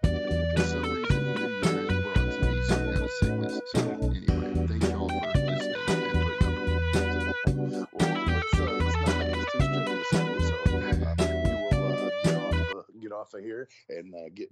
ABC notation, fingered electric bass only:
X:1
M:4/4
L:1/16
Q:1/4=113
K:Edor
V:1 name="Fingered electric bass" clef=bass
E,, z E,,6 C,2 z2 E, z F,, z | B,,, z B,,,6 A,,2 z2 B,, z B,,, z | E,, z E,,6 C,2 z2 E, z E,, z | E,, z E,,6 C,2 z2 E, z E,, z |
E,, z E,,6 C,2 z2 E, z E,, z | E,, z E,,6 C,2 z2 E, z E,, z |]